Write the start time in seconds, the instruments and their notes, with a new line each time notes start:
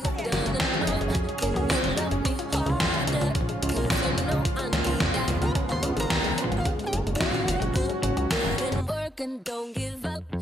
Already playing: analog synth pad G#2 C#3 F#3 C#4
0.05 synth arpeggio sound C#4, analog synth pad G#4, kick, closed hi-hat
0.18 synth arpeggio sound G#3, closed hi-hat
0.32 analog synth bass F#1, synth arpeggio sound F#3, snare, closed hi-hat
0.46 analog synth bass F#1, synth arpeggio sound G#3, closed hi-hat
0.60 synth arpeggio sound C#4, kick, snare, closed hi-hat
0.74 synth arpeggio sound F#4, closed hi-hat
0.87 analog synth bass F#1, synth arpeggio sound C#4, closed hi-hat
1.01 analog synth bass F#1, synth arpeggio sound G#3, closed hi-hat
1.15 synth arpeggio sound F#3, kick, closed hi-hat
1.29 synth arpeggio sound G#3, closed hi-hat
1.42 analog synth bass F#1, synth arpeggio sound C#4, closed hi-hat
1.56 analog synth bass C#2, synth arpeggio sound F#4, closed hi-hat
1.70 synth arpeggio sound C#4, kick, snare, closed hi-hat
1.84 analog synth bass F#1, synth arpeggio sound G#3, closed hi-hat
1.97 synth arpeggio sound F#3, closed hi-hat
2.11 analog synth bass F#1, synth arpeggio sound G#3, closed hi-hat
2.25 analog synth pad F3 F4, synth arpeggio sound C#4, kick, closed hi-hat
2.39 synth arpeggio sound F4, closed hi-hat
2.53 analog synth bass C#2, synth arpeggio sound C#4, closed hi-hat
2.66 analog synth bass C#2, synth arpeggio sound G#3, closed hi-hat
2.80 synth arpeggio sound F3, kick, snare, closed hi-hat
2.94 synth arpeggio sound G#3, closed hi-hat
3.07 analog synth bass C#2, synth arpeggio sound C#4, closed hi-hat
3.21 analog synth bass C#2, synth arpeggio sound F4, closed hi-hat
3.35 synth arpeggio sound C#4, kick, closed hi-hat
3.49 synth arpeggio sound G#3, closed hi-hat
3.63 analog synth bass C#2, synth arpeggio sound F3, closed hi-hat
3.76 analog synth bass B1, synth arpeggio sound G#3, closed hi-hat
3.90 synth arpeggio sound C#4, kick, snare, closed hi-hat
4.04 analog synth bass C#2, synth arpeggio sound F4, closed hi-hat
4.18 synth arpeggio sound C#4, closed hi-hat
4.31 analog synth bass C#2, synth arpeggio sound G#3, closed hi-hat
4.45 synth arpeggio sound F3, analog synth pad B3, kick, closed hi-hat
4.59 synth arpeggio sound G#3, closed hi-hat
4.73 analog synth bass C#2, synth arpeggio sound C#4, snare, closed hi-hat
4.86 analog synth bass C#2, synth arpeggio sound F4, closed hi-hat
5.00 synth arpeggio sound C#4, kick, snare, closed hi-hat
5.14 synth arpeggio sound G#3, closed hi-hat
5.28 analog synth bass C#2, synth arpeggio sound F3, closed hi-hat
5.41 analog synth bass C#2, synth arpeggio sound G#3, closed hi-hat
5.55 synth arpeggio sound C#4, kick, closed hi-hat
5.69 synth arpeggio sound F4, closed hi-hat
5.83 analog synth bass C#2, synth arpeggio sound C#4, closed hi-hat
5.96 analog synth bass G#1, synth arpeggio sound G#3, closed hi-hat
6.10 synth arpeggio sound F3, kick, snare, closed hi-hat
6.24 analog synth bass C#2, synth arpeggio sound G#3, closed hi-hat
6.38 synth arpeggio sound C#4, closed hi-hat
6.52 analog synth bass G#1, synth arpeggio sound F4, closed hi-hat
6.65 analog synth pad F#3 C#4 F#4, synth arpeggio sound C#4, soft synth lead G#4, kick, closed hi-hat
6.79 synth arpeggio sound G#3, closed hi-hat
6.93 analog synth bass F#1, synth arpeggio sound F#3, closed hi-hat
7.07 analog synth bass F#1, synth arpeggio sound G#3, closed hi-hat
7.20 synth arpeggio sound C#4, soft synth lead F#4, kick, snare, closed hi-hat
7.34 synth arpeggio sound F#4, closed hi-hat
7.48 analog synth bass F#1, synth arpeggio sound C#4, soft synth lead F4, closed hi-hat
7.62 analog synth bass F#1, synth arpeggio sound G#3, closed hi-hat
7.76 synth arpeggio sound F#3, soft synth lead F#4, kick, closed hi-hat
7.89 synth arpeggio sound G#3, closed hi-hat
8.03 analog synth bass F#1, synth arpeggio sound C#4, closed hi-hat
8.17 analog synth bass C#2, synth arpeggio sound F#4, closed hi-hat
8.31 synth arpeggio sound C#4, kick, snare, closed hi-hat
8.44 analog synth bass F#1, synth arpeggio sound G#3, closed hi-hat
8.58 synth arpeggio sound F#3, closed hi-hat
8.72 analog synth bass F#1, synth arpeggio sound G#3, closed hi-hat